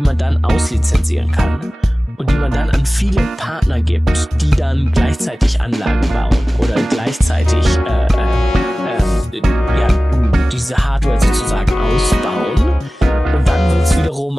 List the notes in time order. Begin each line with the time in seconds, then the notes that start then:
0.05 D#2, kick, closed hi-hat
0.29 D#2 A#2
0.49 D#3 F#3 A#3 D#4 F#4, kick, closed hi-hat
0.73 D2 D#2 A#2, closed hi-hat
0.94 D#2, kick, cross-stick, closed hi-hat
1.18 D#2 A#2
1.39 D#3 F#3 A#3 D#4 F#4, kick, closed hi-hat
1.62 F#3 A#3, closed hi-hat
1.84 A#1, kick, closed hi-hat
2.08 A#2
2.28 A#1 D3 F3 A#3 D4 F4, kick, cross-stick, closed hi-hat
2.51 G#1 A#2 A#3 D4 F4, closed hi-hat
2.73 A#1, kick, cross-stick, closed hi-hat
2.97 A#2
3.17 D3 F3 A#3 D4 F4, kick, open hi-hat
3.41 A#2, closed hi-hat
3.62 D#2, kick, closed hi-hat
3.86 D#2 A#2
4.07 D#3 F#3 A#3 D#4 F#4, kick, closed hi-hat
4.31 D2 D#2 A#2, closed hi-hat
4.52 D#2, kick, cross-stick, closed hi-hat
4.76 D#2 A#2
4.96 D#3 F#3 A#3 D#4 F#4, kick, closed hi-hat
5.20 F#3 A#3, closed hi-hat
5.42 A#1, kick, snare
5.65 A#2
5.73 snare
5.86 A#1 D3 F3 A#3 D4 F4
6.03 snare
6.09 G#1 A#2 A#3 D4 F4
6.31 A#1, kick, snare
6.47 snare
6.54 A#2, muted clean electric guitar stroke
6.62 snare
6.75 D3 F3 A#3 D4 F4, snare
6.92 snare
7.00 A#2
7.07 snare
7.20 D#2, kick, crash
7.44 D#2 A#2 F#3 D#4, closed hi-hat
7.65 A#2 D#3 F#3 A#3 C#4 F#4, kick, closed hi-hat
7.89 B1 D#2 A#2, closed hi-hat
8.09 A#1 A#2 F#3 C#4, kick, cross-stick, closed hi-hat
8.33 D#2 A#2, closed hi-hat
8.55 D#3 F#3 A#3 C#4 F#4, kick, open hi-hat
8.78 F#3 C#4, closed hi-hat
8.99 G#1 A#2 F#3 D#4, kick, closed hi-hat
9.23 D#2 A#2, closed hi-hat
9.44 A#1 A#2 D#3 F#3 A#3 C#4 D#4 F#4, kick, closed hi-hat
9.67 B1 D#2 A#2 A#3 C#4 F#4, closed hi-hat
9.89 C#2, kick, cross-stick, closed hi-hat
10.12 D#2 A#2, muted clean electric guitar stroke, closed hi-hat
10.33 D#3 F#3 A#3 C#4 F#4, kick, open hi-hat
10.56 D#2 A#2, closed hi-hat
10.78 G#1, kick, closed hi-hat
11.02 G#2 C#3 D#3 A#3 C#4, closed hi-hat
11.22 G#2 F#3 G#3 B3 D#4 F#4, kick, closed hi-hat
11.46 F1 G#2 D#3, closed hi-hat
11.67 F#1 G#2 F#3 B3, kick, cross-stick, closed hi-hat
11.91 G#2 D#3, closed hi-hat
12.12 F#3 G#3 B3 D#4 F#4, kick, open hi-hat
12.35 G#3 B3, closed hi-hat
12.56 C#2 G#2 F3 C#4, kick, closed hi-hat
12.80 C#3, closed hi-hat
13.01 B1 D#3 F3 G#3 B3 C#4 D#4 F4, kick, cross-stick, closed hi-hat
13.25 C#2 C#3 G#3 B3 F4
13.45 D#2 C#3 B3 F4, kick, cross-stick, closed hi-hat
13.70 C#3, muted clean electric guitar stroke, closed hi-hat
13.90 F3 G#3 B3 C#4 F4, kick, open hi-hat